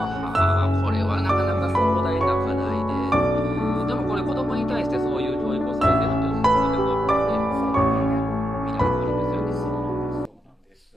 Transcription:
Already playing: A1 A3 C#4 F#5 F#6
0.14 C#4
0.35 F#1 E5 E6
0.62 C#4
0.86 A3
1.09 C#4
1.29 F#4 D5 D6
1.53 C#4
1.75 A3 B4 B5
1.98 C#4
2.21 F#4 C#5 C#6
2.45 C#4
2.66 A3
2.90 C#4
3.12 B1 D5 D6
3.35 D4
3.57 A3
3.80 D4
4.04 F#4
4.26 D4
4.48 A3
4.70 D4
4.93 F#4
5.17 D4
5.41 A3
5.61 D4
5.81 A1 E5 E6
6.08 C#4
6.31 A3
6.44 B4 B5
6.54 C#4
6.78 G4
7.03 C#4
7.09 D5 D6
7.27 A3
7.51 C#4
7.74 A1 C#5 C#6
8.01 C#4
8.28 A3
8.54 C#4
8.79 B1 B4 B5
9.08 D4
9.35 G#3
9.63 D4
9.89 F#4
10.15 D4

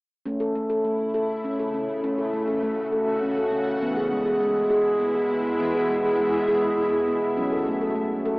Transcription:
0.26 C#3 A3 C#4 E4
0.40 A4
0.55 A3
0.70 A4
0.85 A3
1.14 A4
1.45 C#4
1.60 A4
1.74 C#4
2.04 A3 C#4 F#4
2.18 A4
2.33 A3
2.47 A4
2.63 A3
2.92 A4
3.22 C#4
3.37 A4
3.52 C#4
3.81 B2 E3 G#3 B3 E4
3.97 G#4
4.12 G#3
4.26 G#4
4.40 G#3
4.70 G#4
5.00 B3
5.15 G#4
5.30 B3
5.59 E3 B3
5.75 G#4
5.89 G#3
6.05 G#4
6.19 G#3
6.48 G#4
6.78 B3
6.92 G#4
7.08 B3
7.37 C#3 F#3 A3 C#4 F#4
7.52 A4
7.67 A3
7.81 A4
7.95 A3
8.25 A4

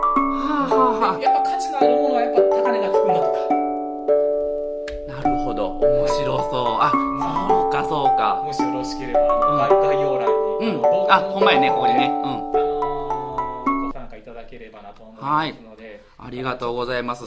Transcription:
Already playing: A4 D5
0.03 D6
0.16 C#4 C#6
0.71 A4 E5 A5
1.26 G5
1.81 D4 A4 D5 F#5
2.37 G4 B4 D5
2.51 A5
2.65 B5
2.94 A4 C#5 A5
3.09 F#5
3.22 E5
3.50 D4 F#5
4.08 A4 D5
5.25 D4 F#5
5.82 A4 D5
6.10 B5
6.38 A5
6.66 B5
6.81 D6
6.93 C#4 C#6
7.21 A5
7.36 B5
7.49 A4 G5 A5
8.05 G5
8.59 D4 A5
9.15 D5 F#5
9.29 C#6
9.42 D6
9.70 G4 D5 G5 B5
10.27 A4 B5
10.84 D5 F#5 A5
11.41 A4 C#5 E5 B5
11.56 G5
11.69 A5
11.84 G5
11.98 D4 F#5
12.54 A4 F#5
12.82 B5
13.10 A5
13.38 B5
13.66 C#4 C#6

